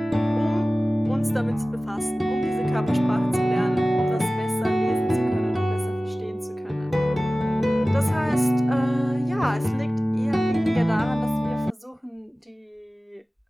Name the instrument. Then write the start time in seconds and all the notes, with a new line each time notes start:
steel-string acoustic guitar
Already playing: A2 D4 E4
0.12 A2 D4
1.05 D3
1.29 D4
1.51 D2
1.98 F#4
2.20 F#4
2.43 E4
2.64 D3
2.87 B2 D3 F#3 D4
3.33 F#4
3.56 F#3 D4
3.77 F#4
3.98 D3
4.20 A2 A4
4.65 F#4
4.88 C#4 E4
5.09 B2 E4
5.32 A2
5.54 G2 F#4
6.69 D3
6.92 D2 D3 F#3 A3 B4
7.16 A4
7.41 A3
7.63 B4
7.85 G2 A4
8.07 A2
8.30 B2 F#4
8.76 C#4
9.42 D3
9.64 A2
10.33 F#4
10.54 E4
10.66 E4
10.75 E3
10.98 D2 D4
11.44 A3
11.67 F#3